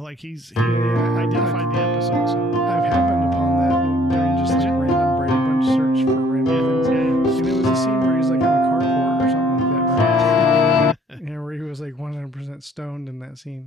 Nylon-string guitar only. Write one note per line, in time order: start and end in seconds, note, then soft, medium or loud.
0.56 2.92 A#2 soft
0.96 2.11 D4 soft
1.35 2.52 F4 soft
1.74 4.10 F3 soft
2.12 2.99 D4 soft
2.53 3.70 F4 soft
2.91 5.27 F2 medium
3.32 4.49 C4 soft
3.70 4.87 F4 soft
4.10 5.35 F3 soft
4.49 5.67 C4 soft
4.89 5.35 F4 soft
5.28 7.62 C3 soft
5.67 6.84 C4 soft
6.07 7.23 G4 soft
6.46 7.71 E3 soft
6.85 8.01 C4 soft
7.25 7.71 G4 soft
7.64 9.97 C3 medium
8.01 9.19 C4 soft
8.41 9.58 F4 soft
8.80 10.92 F3 soft
9.20 10.05 C4 soft
9.58 10.92 F4 soft
9.97 10.92 A#2 medium
10.38 10.92 A#3 soft
10.77 10.92 D4 soft